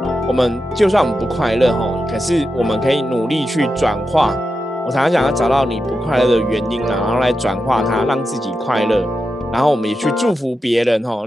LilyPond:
<<
  \new Staff \with { instrumentName = "Synth keys" } { \time 4/4 \key f \major \tempo 4 = 93 <f f' g' a' e''>4. <f f' g' a' e''>4 <f f' g' a' e''>4. | <f f' g' a' e''>4. <f f' g' a' e''>4 <f f' g' a' e''>4. | <bes f' a' c'' d''>4. <bes f' a' c'' d''>4 <bes f' a' c'' d''>4. | <bes f' a' c'' d''>4. <bes f' a' c'' d''>4 r4 <bes f' a' c'' f''>8 | }
  \new Staff \with { instrumentName = "Nylon-string guitar" } { \time 4/4 \key f \major f'16 g'8. a'8 c''2 r8 | f'16 g'8. a'8 c''2 r8 | f'16 g'8. a'8 c''2 r8 | f'16 g'4~ g'16 a'2 r8 | }
  \new Staff \with { instrumentName = "Fingered electric bass" } { \clef bass \time 4/4 \key f \major f,,4.~ f,,16 f,,8. f,,4.~ | f,,8 r4 r16 f,,8. c,16 r4 r16 | bes,,4.~ bes,,16 bes,,8. bes,,4.~ | bes,,8 r4 r16 bes,,8. f,,16 r4 r16 | }
>>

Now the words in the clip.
我们就算我们不快乐哈，可是我们可以努力去转化。我常常想要找到你不快乐的原因啦，然后来转化它，让自己快乐。然后我们也去祝福别人哦。